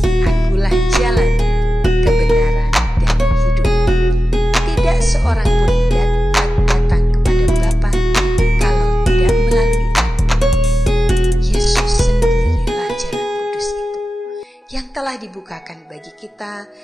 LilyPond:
<<
  \new Staff \with { instrumentName = "Steel-string acoustic guitar" } { \time 4/4 \key ees \phrygian \tempo 4 = 133 ges'8 fes'8 r8 ges'8 ges'8 bes'8 aes'4 | ges'8 bes'8 bes'2 des''4 | gis'8 fis'8 r8 gis'8 gis'8 b'8 bes'4 | gis'8 b'8 gis'2. |
ges'8 fes'8 r8 ges'8 ges'8 bes'8 aes'4 | ges'8 bes'8 bes'2 des''4 | gis'8 ges'8 r8 gis'8 gis'8 b'8 bes'4 | gis'8 b'8 gis'2. | }
  \new Staff \with { instrumentName = "808-style bass" } { \clef bass \time 4/4 \key ees \phrygian ees,,8 ees,,4. ges,,16 ees,,16 ees,,4. | ees,,8 ees,,4. bes,,16 ees,,16 ees,,8. ees,,8. | e,,8 e,,2 e,,4 e,16 e,,16 | e,,8 e,,4~ e,,16 fis,,16. e,,16. e,,8. e,,8. |
ees,,8 ees,,4. ges,,16 ees,,16 ees,,4. | ees,,8 ees,,4. bes,,16 ees,,16 ees,,8. ees,,8. | e,,8 e,,2 e,,4 e,16 e,,16 | r1 | }
  \new DrumStaff \with { instrumentName = "Drums" } \drummode { \time 4/4 r4 r4 hc4 r4 | r4 r4 hc8. hc16 r4 | r4 r4 hc4 r4 | r4 r4 hc8. hc16 r4 |
\tuplet 3/2 { hh16 r16 r16 hh16 hh16 hh16 } hh8 hh8 <hc hh>8 hh8 hh4 | hh8 hh8 hh8 hh8 <hc hh>8 hh16 hc16 hh16 hh16 hho8 | \tuplet 3/2 { hh16 r16 r16 hh16 hh16 hh16 } hh8 hh8 <hc hh>8 hh8 hh4 | r4 r4 r4 r4 | }
>>